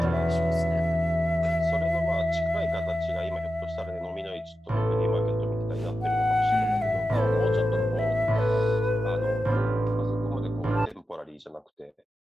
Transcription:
0.00 3.89 E2 soft
0.00 3.90 B3 soft
0.00 3.93 C#4 soft
0.00 1.49 D4 soft
0.00 0.11 D5 soft
0.05 3.95 F#4 soft
0.05 3.97 G#4 soft
0.12 4.39 E5 medium
4.69 7.08 A1 soft
4.69 7.11 B3 soft
4.74 7.13 E4 soft
4.74 7.15 A4 soft
6.02 6.83 F#5 medium
6.82 7.22 E5 medium
7.09 8.26 A1 soft
7.09 8.29 B3 soft
7.14 8.32 E4 soft
7.14 8.34 A4 soft
7.20 8.00 C5 medium
7.99 8.40 E5 medium
8.28 9.44 A1 soft
8.28 9.46 B3 soft
8.33 9.56 E4 soft
8.33 10.86 A4 soft
8.39 9.19 B4 medium
9.17 9.56 C5 soft
9.45 10.62 A1 soft
9.45 10.65 B3 soft
9.50 10.66 D4 soft
9.50 10.69 F4 soft
9.54 10.72 G4 soft
10.64 10.86 A1 soft
10.64 10.86 B3 soft
10.68 10.86 D4 soft
10.68 10.86 F4 soft
10.73 10.86 G4 soft
10.73 10.86 A5 medium

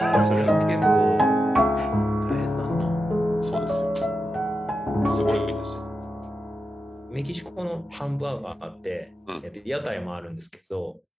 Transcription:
0.00 0.11 G#2 soft
0.00 0.12 E3 soft
0.00 0.14 G#3 soft
0.00 0.15 E4 soft
0.00 0.16 C#5 medium
0.00 0.17 E5 medium
0.00 0.15 F#5 medium
0.00 0.13 G#5 medium
0.13 1.52 G#2 soft
0.13 1.51 C5 soft
0.13 0.49 G#5 medium
0.48 1.52 D#3 soft
0.48 0.81 D#5 medium
0.82 1.54 G#3 soft
0.82 1.20 F#5 medium
1.20 1.55 C4 soft
1.20 1.56 G#5 medium
1.55 4.85 C#2 soft
1.55 3.52 E5 soft
1.55 3.96 C#6 medium
1.92 3.49 G#2 soft
2.30 3.96 C#3 soft
2.69 4.47 E3 soft
3.10 5.01 G#3 soft
3.54 3.68 E5 soft
3.69 3.98 C#5 soft
4.02 4.32 E5 soft
4.34 4.66 F#5 soft
4.69 5.02 G#5 soft
4.86 8.15 C#2 soft
4.94 8.23 G#2 soft
5.02 8.30 C#4 soft
5.02 8.33 C#6 soft
5.10 8.38 E4 soft
5.18 8.46 G#4 soft
5.25 8.54 E5 soft

